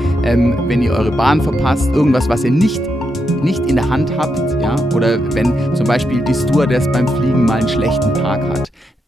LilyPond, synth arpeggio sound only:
\new Staff \with { instrumentName = "Synth arpeggio sound" } { \clef bass \time 4/4 \key des \major \tempo 4 = 111 f,16 des,16 des,16 aes,16 f16 des16 f,16 des,16 des,16 aes,16 des,16 aes,16 f,16 des,16 aes,16 g,16 | des,16 aes,16 f16 des16 f,16 des,16 des,16 aes,16 f16 des16 f,16 des,16 des,16 aes,16 f16 des16 | f,16 des,16 des,16 aes,16 f16 des16 f,16 des,16 des,16 aes,16 f16 des16 f,16 des,16 des,16 aes,16 | f16 des16 f,16 des,16 des,16 aes,16 f16 des16 f,16 des,16 des,16 aes,16 f16 des16 f,16 des,16 | }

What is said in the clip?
ähm, wenn ihr eure Bahn verpasst, irgendwas, was ihr nicht nicht in der Hand habt, ja, oder wenn zum Beispiel die Stewardess beim Fliegen mal einen schlechten Tag hat.